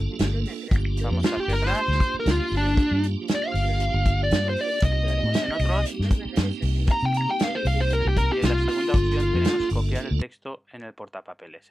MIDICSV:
0, 0, Header, 1, 6, 480
1, 0, Start_track
1, 0, Key_signature, -2, "minor"
1, 0, Tempo, 513699
1, 673, Time_signature, 4, 2, 24, 8
1, 9557, End_track
2, 0, Start_track
2, 0, Title_t, "Lead electric guitar"
2, 0, Program_c, 0, 29
2, 1175, Note_on_c, 0, 65, 92
2, 1308, Note_off_c, 0, 65, 0
2, 1308, Note_on_c, 0, 67, 80
2, 1428, Note_off_c, 0, 67, 0
2, 1428, Note_on_c, 0, 70, 97
2, 1559, Note_off_c, 0, 70, 0
2, 1559, Note_on_c, 0, 72, 77
2, 2008, Note_off_c, 0, 72, 0
2, 2054, Note_on_c, 0, 70, 78
2, 2135, Note_off_c, 0, 70, 0
2, 2157, Note_on_c, 0, 65, 83
2, 2369, Note_off_c, 0, 65, 0
2, 2403, Note_on_c, 0, 62, 92
2, 2845, Note_off_c, 0, 62, 0
2, 3128, Note_on_c, 0, 74, 86
2, 3244, Note_off_c, 0, 74, 0
2, 3244, Note_on_c, 0, 77, 80
2, 3924, Note_off_c, 0, 77, 0
2, 3958, Note_on_c, 0, 74, 81
2, 4175, Note_off_c, 0, 74, 0
2, 4198, Note_on_c, 0, 72, 84
2, 4306, Note_off_c, 0, 72, 0
2, 4306, Note_on_c, 0, 74, 76
2, 4524, Note_off_c, 0, 74, 0
2, 4533, Note_on_c, 0, 75, 92
2, 5455, Note_off_c, 0, 75, 0
2, 6461, Note_on_c, 0, 82, 107
2, 6576, Note_off_c, 0, 82, 0
2, 6591, Note_on_c, 0, 79, 83
2, 6684, Note_off_c, 0, 79, 0
2, 6702, Note_on_c, 0, 82, 92
2, 6817, Note_off_c, 0, 82, 0
2, 6827, Note_on_c, 0, 79, 86
2, 6949, Note_off_c, 0, 79, 0
2, 6949, Note_on_c, 0, 77, 90
2, 7056, Note_on_c, 0, 72, 88
2, 7060, Note_off_c, 0, 77, 0
2, 7156, Note_off_c, 0, 72, 0
2, 7166, Note_on_c, 0, 77, 94
2, 7288, Note_off_c, 0, 77, 0
2, 7293, Note_on_c, 0, 72, 93
2, 7395, Note_off_c, 0, 72, 0
2, 7411, Note_on_c, 0, 70, 98
2, 7531, Note_off_c, 0, 70, 0
2, 7554, Note_on_c, 0, 67, 89
2, 7639, Note_off_c, 0, 67, 0
2, 7639, Note_on_c, 0, 70, 83
2, 7765, Note_off_c, 0, 70, 0
2, 7780, Note_on_c, 0, 67, 90
2, 7878, Note_off_c, 0, 67, 0
2, 7899, Note_on_c, 0, 65, 84
2, 8105, Note_off_c, 0, 65, 0
2, 8116, Note_on_c, 0, 65, 105
2, 9046, Note_off_c, 0, 65, 0
2, 9557, End_track
3, 0, Start_track
3, 0, Title_t, "Tonewheel organ"
3, 0, Program_c, 1, 16
3, 0, Note_on_c, 1, 58, 68
3, 0, Note_on_c, 1, 62, 62
3, 0, Note_on_c, 1, 65, 66
3, 0, Note_on_c, 1, 69, 77
3, 630, Note_off_c, 1, 62, 0
3, 631, Note_off_c, 1, 65, 0
3, 632, Note_off_c, 1, 58, 0
3, 632, Note_off_c, 1, 69, 0
3, 673, Note_on_c, 1, 62, 66
3, 674, Note_on_c, 1, 58, 69
3, 675, Note_on_c, 1, 65, 64
3, 678, Note_on_c, 1, 67, 82
3, 4477, Note_off_c, 1, 58, 0
3, 4477, Note_off_c, 1, 62, 0
3, 4478, Note_off_c, 1, 65, 0
3, 4479, Note_off_c, 1, 67, 0
3, 4516, Note_on_c, 1, 58, 63
3, 4517, Note_on_c, 1, 60, 51
3, 4519, Note_on_c, 1, 63, 55
3, 4522, Note_on_c, 1, 67, 66
3, 8318, Note_off_c, 1, 58, 0
3, 8318, Note_off_c, 1, 60, 0
3, 8319, Note_off_c, 1, 63, 0
3, 8321, Note_off_c, 1, 67, 0
3, 8357, Note_on_c, 1, 58, 63
3, 8360, Note_on_c, 1, 62, 62
3, 8362, Note_on_c, 1, 65, 57
3, 8364, Note_on_c, 1, 69, 73
3, 9557, Note_off_c, 1, 58, 0
3, 9557, Note_off_c, 1, 62, 0
3, 9557, Note_off_c, 1, 65, 0
3, 9557, Note_off_c, 1, 69, 0
3, 9557, End_track
4, 0, Start_track
4, 0, Title_t, "Fingered electric bass"
4, 0, Program_c, 2, 33
4, 181, Note_on_c, 2, 31, 83
4, 403, Note_off_c, 2, 31, 0
4, 666, Note_on_c, 2, 31, 93
4, 1005, Note_off_c, 2, 31, 0
4, 1037, Note_on_c, 2, 41, 80
4, 1139, Note_off_c, 2, 41, 0
4, 1382, Note_on_c, 2, 31, 86
4, 1604, Note_off_c, 2, 31, 0
4, 1758, Note_on_c, 2, 38, 83
4, 1859, Note_off_c, 2, 38, 0
4, 2108, Note_on_c, 2, 38, 90
4, 2229, Note_off_c, 2, 38, 0
4, 2351, Note_on_c, 2, 31, 90
4, 2569, Note_off_c, 2, 31, 0
4, 2723, Note_on_c, 2, 43, 89
4, 2941, Note_off_c, 2, 43, 0
4, 3308, Note_on_c, 2, 31, 81
4, 3647, Note_off_c, 2, 31, 0
4, 3680, Note_on_c, 2, 31, 87
4, 4031, Note_on_c, 2, 43, 87
4, 4045, Note_off_c, 2, 31, 0
4, 4249, Note_off_c, 2, 43, 0
4, 4508, Note_on_c, 2, 36, 90
4, 4847, Note_off_c, 2, 36, 0
4, 4887, Note_on_c, 2, 45, 79
4, 4985, Note_off_c, 2, 45, 0
4, 5228, Note_on_c, 2, 36, 87
4, 5448, Note_off_c, 2, 36, 0
4, 5601, Note_on_c, 2, 43, 79
4, 5702, Note_off_c, 2, 43, 0
4, 5954, Note_on_c, 2, 43, 84
4, 6073, Note_off_c, 2, 43, 0
4, 6190, Note_on_c, 2, 36, 92
4, 6409, Note_off_c, 2, 36, 0
4, 6564, Note_on_c, 2, 48, 84
4, 6782, Note_off_c, 2, 48, 0
4, 7148, Note_on_c, 2, 36, 89
4, 7487, Note_off_c, 2, 36, 0
4, 7526, Note_on_c, 2, 36, 86
4, 7743, Note_off_c, 2, 36, 0
4, 7873, Note_on_c, 2, 36, 86
4, 8090, Note_off_c, 2, 36, 0
4, 8352, Note_on_c, 2, 31, 98
4, 8689, Note_off_c, 2, 31, 0
4, 8730, Note_on_c, 2, 41, 90
4, 8826, Note_off_c, 2, 41, 0
4, 9074, Note_on_c, 2, 31, 85
4, 9290, Note_off_c, 2, 31, 0
4, 9446, Note_on_c, 2, 38, 89
4, 9543, Note_off_c, 2, 38, 0
4, 9557, End_track
5, 0, Start_track
5, 0, Title_t, "Muted fingered electric bass strokes"
5, 1278, Note_on_c, 9, 29, 38
5, 1371, Note_off_c, 9, 29, 0
5, 2002, Note_on_c, 9, 29, 36
5, 2095, Note_off_c, 9, 29, 0
5, 5121, Note_on_c, 9, 29, 36
5, 5215, Note_off_c, 9, 29, 0
5, 5842, Note_on_c, 9, 29, 32
5, 5935, Note_off_c, 9, 29, 0
5, 8968, Note_on_c, 9, 29, 37
5, 9061, Note_off_c, 9, 29, 0
5, 9557, End_track
6, 0, Start_track
6, 0, Title_t, "Drums"
6, 178, Note_on_c, 9, 42, 84
6, 192, Note_on_c, 9, 38, 113
6, 271, Note_off_c, 9, 42, 0
6, 285, Note_off_c, 9, 38, 0
6, 424, Note_on_c, 9, 46, 71
6, 517, Note_off_c, 9, 46, 0
6, 665, Note_on_c, 9, 42, 87
6, 667, Note_on_c, 9, 36, 115
6, 758, Note_off_c, 9, 42, 0
6, 760, Note_off_c, 9, 36, 0
6, 907, Note_on_c, 9, 42, 65
6, 1000, Note_off_c, 9, 42, 0
6, 1148, Note_on_c, 9, 42, 78
6, 1162, Note_on_c, 9, 38, 111
6, 1242, Note_off_c, 9, 42, 0
6, 1256, Note_off_c, 9, 38, 0
6, 1394, Note_on_c, 9, 46, 62
6, 1487, Note_off_c, 9, 46, 0
6, 1542, Note_on_c, 9, 38, 36
6, 1632, Note_on_c, 9, 42, 85
6, 1635, Note_off_c, 9, 38, 0
6, 1726, Note_off_c, 9, 42, 0
6, 1789, Note_on_c, 9, 38, 35
6, 1872, Note_on_c, 9, 36, 86
6, 1877, Note_on_c, 9, 42, 58
6, 1883, Note_off_c, 9, 38, 0
6, 1965, Note_off_c, 9, 36, 0
6, 1971, Note_off_c, 9, 42, 0
6, 2112, Note_on_c, 9, 42, 79
6, 2126, Note_on_c, 9, 38, 110
6, 2206, Note_off_c, 9, 42, 0
6, 2220, Note_off_c, 9, 38, 0
6, 2353, Note_on_c, 9, 46, 70
6, 2447, Note_off_c, 9, 46, 0
6, 2592, Note_on_c, 9, 36, 112
6, 2593, Note_on_c, 9, 42, 73
6, 2686, Note_off_c, 9, 36, 0
6, 2686, Note_off_c, 9, 42, 0
6, 2835, Note_on_c, 9, 42, 58
6, 2928, Note_off_c, 9, 42, 0
6, 3065, Note_on_c, 9, 42, 79
6, 3079, Note_on_c, 9, 38, 102
6, 3159, Note_off_c, 9, 42, 0
6, 3173, Note_off_c, 9, 38, 0
6, 3317, Note_on_c, 9, 46, 67
6, 3410, Note_off_c, 9, 46, 0
6, 3549, Note_on_c, 9, 42, 80
6, 3643, Note_off_c, 9, 42, 0
6, 3790, Note_on_c, 9, 42, 62
6, 3791, Note_on_c, 9, 36, 85
6, 3884, Note_off_c, 9, 36, 0
6, 3884, Note_off_c, 9, 42, 0
6, 4028, Note_on_c, 9, 42, 91
6, 4042, Note_on_c, 9, 38, 106
6, 4121, Note_off_c, 9, 42, 0
6, 4135, Note_off_c, 9, 38, 0
6, 4265, Note_on_c, 9, 46, 73
6, 4359, Note_off_c, 9, 46, 0
6, 4503, Note_on_c, 9, 42, 85
6, 4508, Note_on_c, 9, 36, 109
6, 4596, Note_off_c, 9, 42, 0
6, 4602, Note_off_c, 9, 36, 0
6, 4746, Note_on_c, 9, 42, 56
6, 4839, Note_off_c, 9, 42, 0
6, 4986, Note_on_c, 9, 42, 84
6, 5000, Note_on_c, 9, 38, 99
6, 5080, Note_off_c, 9, 42, 0
6, 5094, Note_off_c, 9, 38, 0
6, 5225, Note_on_c, 9, 46, 64
6, 5318, Note_off_c, 9, 46, 0
6, 5470, Note_on_c, 9, 42, 84
6, 5563, Note_off_c, 9, 42, 0
6, 5617, Note_on_c, 9, 38, 35
6, 5706, Note_on_c, 9, 42, 61
6, 5707, Note_on_c, 9, 36, 88
6, 5711, Note_off_c, 9, 38, 0
6, 5800, Note_off_c, 9, 42, 0
6, 5801, Note_off_c, 9, 36, 0
6, 5941, Note_on_c, 9, 42, 80
6, 5955, Note_on_c, 9, 38, 106
6, 6035, Note_off_c, 9, 42, 0
6, 6049, Note_off_c, 9, 38, 0
6, 6186, Note_on_c, 9, 46, 76
6, 6279, Note_off_c, 9, 46, 0
6, 6421, Note_on_c, 9, 42, 76
6, 6428, Note_on_c, 9, 36, 106
6, 6514, Note_off_c, 9, 42, 0
6, 6521, Note_off_c, 9, 36, 0
6, 6673, Note_on_c, 9, 42, 55
6, 6767, Note_off_c, 9, 42, 0
6, 6909, Note_on_c, 9, 42, 80
6, 6923, Note_on_c, 9, 38, 96
6, 7002, Note_off_c, 9, 42, 0
6, 7016, Note_off_c, 9, 38, 0
6, 7150, Note_on_c, 9, 46, 61
6, 7244, Note_off_c, 9, 46, 0
6, 7385, Note_on_c, 9, 42, 79
6, 7478, Note_off_c, 9, 42, 0
6, 7630, Note_on_c, 9, 36, 89
6, 7631, Note_on_c, 9, 42, 64
6, 7724, Note_off_c, 9, 36, 0
6, 7725, Note_off_c, 9, 42, 0
6, 7869, Note_on_c, 9, 42, 85
6, 7883, Note_on_c, 9, 38, 108
6, 7963, Note_off_c, 9, 42, 0
6, 7977, Note_off_c, 9, 38, 0
6, 8112, Note_on_c, 9, 46, 74
6, 8205, Note_off_c, 9, 46, 0
6, 8353, Note_on_c, 9, 36, 102
6, 8354, Note_on_c, 9, 42, 83
6, 8446, Note_off_c, 9, 36, 0
6, 8447, Note_off_c, 9, 42, 0
6, 8503, Note_on_c, 9, 38, 35
6, 8592, Note_on_c, 9, 42, 60
6, 8596, Note_off_c, 9, 38, 0
6, 8685, Note_off_c, 9, 42, 0
6, 8825, Note_on_c, 9, 42, 85
6, 8839, Note_on_c, 9, 38, 103
6, 8919, Note_off_c, 9, 42, 0
6, 8933, Note_off_c, 9, 38, 0
6, 8971, Note_on_c, 9, 38, 35
6, 9060, Note_on_c, 9, 46, 64
6, 9065, Note_off_c, 9, 38, 0
6, 9154, Note_off_c, 9, 46, 0
6, 9299, Note_on_c, 9, 42, 88
6, 9393, Note_off_c, 9, 42, 0
6, 9557, End_track
0, 0, End_of_file